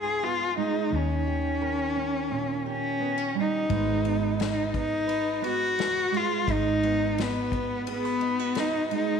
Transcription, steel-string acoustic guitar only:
0.00 0.92 G#2 medium
0.00 0.22 B3 medium
0.00 0.88 F4 medium
0.00 0.88 B4 medium
0.23 0.92 B3 medium
0.57 0.88 G#3 medium
0.90 3.65 D#3 medium
1.27 2.65 G4 medium
1.62 3.66 A#4 medium
1.96 2.99 C#4 medium
2.31 3.66 A#2 medium
2.66 3.66 G4 medium
3.00 3.18 B3 medium
3.18 3.70 C#4 medium
3.35 3.66 G3 medium
3.69 6.45 G#2 medium
3.69 6.11 G#3 medium
3.69 4.05 B3 medium
3.69 4.39 F#4 medium
3.69 5.07 B4 medium
4.06 4.74 B3 medium
4.39 4.57 D#4 medium
4.74 5.42 B3 medium
5.07 7.87 B4 medium
5.42 5.78 B3 medium
5.78 6.84 B3 medium
6.12 7.22 G#3 medium
6.47 9.20 G#2 medium
6.84 7.53 B3 medium
7.19 8.21 F#4 medium
7.53 8.56 B3 medium
7.88 8.05 G#4 medium
8.05 9.20 B4 medium
8.22 8.39 D#4 medium
8.39 9.20 F#4 soft
8.57 9.20 B3 medium
8.91 9.20 G#3 medium

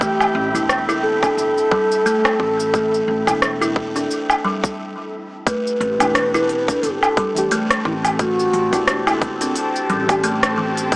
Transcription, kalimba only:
0.01 0.53 A3 medium
0.55 0.69 E4 medium
0.89 1.03 E4 loud
1.23 1.70 D4 medium
1.72 1.90 G3 medium
2.06 2.24 A3 loud
2.40 2.58 E3 medium
2.74 3.25 A3 medium
3.28 3.41 E4 medium
3.62 3.75 E4 loud
3.96 4.43 D4 medium
4.45 4.63 G3 medium
5.47 5.98 A3 medium
6.00 6.14 E4 medium
6.34 6.48 E4 loud
6.68 7.16 D4 medium
7.17 7.36 G3 medium
7.51 7.70 A3 loud
7.86 8.04 E3 medium
8.20 8.71 A3 medium
8.73 8.87 E4 medium
9.07 9.21 E4 medium
9.41 9.88 D4 medium
9.90 10.08 G3 medium
10.24 10.42 A3 loud
10.58 10.76 E3 medium
10.92 10.95 A3 medium

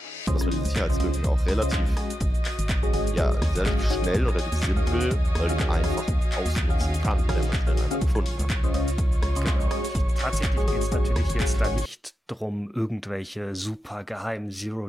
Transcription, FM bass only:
0.27 0.39 C#2 loud
0.65 0.97 C#2 medium
1.00 1.46 C#2 medium
1.48 1.94 C#2 medium
2.21 2.32 G#1 loud
2.59 2.91 G#1 medium
2.94 3.39 G#1 medium
3.42 3.53 D#2 loud
3.56 4.12 G#1 medium
4.14 4.26 D#2 loud
4.52 4.84 D#2 medium
4.87 5.33 D#2 medium
5.35 5.94 D#2 medium
6.08 6.19 D#2 loud
6.46 6.78 D#2 medium
6.81 7.26 D#2 medium
7.29 7.87 A#1 medium
8.02 8.13 C#2 loud
8.39 8.71 C#2 medium
8.74 9.20 C#2 medium
9.22 9.68 C#2 medium
9.95 10.07 G#1 loud
10.33 10.65 G#1 medium
10.68 11.13 G#1 medium
11.16 11.27 D#2 loud
11.30 11.86 G#1 medium

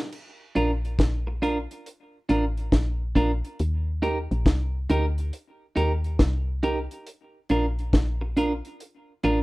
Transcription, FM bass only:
0.56 0.97 A#1 medium
0.99 1.67 A#1 medium
2.30 2.71 A1 medium
2.73 3.14 A#1 medium
3.16 3.43 A#1 loud
3.60 4.28 D#2 medium
4.31 4.46 A#1 loud
4.46 4.88 C2 medium
4.90 5.31 D2 loud
5.77 6.18 D#2 medium
6.20 6.88 C2 loud
7.50 7.92 A#1 medium
7.93 8.62 A#1 medium
9.24 9.43 A1 medium

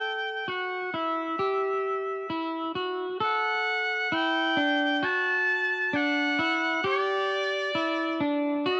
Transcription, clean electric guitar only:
0.00 0.47 A4 medium
0.48 0.93 F#4 medium
0.94 1.39 E4 medium
1.39 2.29 G4 medium
2.30 2.75 E4 medium
2.75 3.20 F#4 medium
3.20 4.12 A4 medium
4.12 4.57 E4 medium
4.57 5.02 D4 medium
5.03 5.94 F#4 medium
5.93 6.39 D4 medium
6.39 6.84 E4 medium
6.84 7.75 G4 medium
7.75 8.21 E4 medium
8.20 8.66 D4 medium
8.66 8.79 F#4 loud

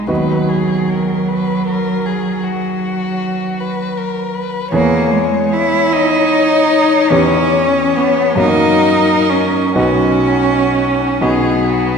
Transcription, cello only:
0.07 4.35 F#3 medium
4.73 5.13 A#3 medium
5.11 5.54 G#3 medium
5.53 5.94 E4 medium
5.93 7.13 D#4 medium
7.11 7.98 C#4 medium
7.96 8.38 B3 medium
8.39 9.32 D#4 medium
9.30 9.76 C#4 medium
9.76 11.23 C#4 medium
11.22 11.97 B3 medium

